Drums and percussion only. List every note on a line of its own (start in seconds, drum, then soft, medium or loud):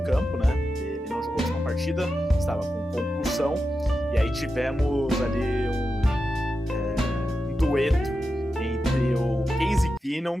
0.12 kick medium
0.12 closed hi-hat medium
0.44 kick loud
0.44 closed hi-hat medium
0.75 closed hi-hat medium
1.06 closed hi-hat medium
1.37 snare loud
1.37 closed hi-hat medium
1.68 closed hi-hat medium
2.00 snare soft
2.00 closed hi-hat medium
2.30 kick loud
2.30 closed hi-hat medium
2.61 closed hi-hat medium
2.93 closed hi-hat medium
3.24 snare loud
3.24 closed hi-hat medium
3.56 closed hi-hat medium
3.86 kick medium
3.86 closed hi-hat medium
4.17 kick medium
4.17 closed hi-hat medium
4.48 closed hi-hat medium
4.79 kick medium
4.79 closed hi-hat medium
5.10 snare loud
5.10 closed hi-hat medium
5.41 closed hi-hat medium
5.72 closed hi-hat medium
6.03 kick loud
6.03 closed hi-hat medium
6.35 closed hi-hat medium
6.66 closed hi-hat medium
6.97 snare loud
6.97 closed hi-hat medium
7.28 closed hi-hat medium
7.59 kick medium
7.59 closed hi-hat medium
7.91 kick loud
7.91 closed hi-hat medium
8.22 closed hi-hat medium
8.53 closed hi-hat medium
8.84 snare loud
8.84 closed hi-hat medium
9.16 closed hi-hat medium
9.46 snare soft
9.46 closed hi-hat medium
9.77 kick loud
9.77 closed hi-hat medium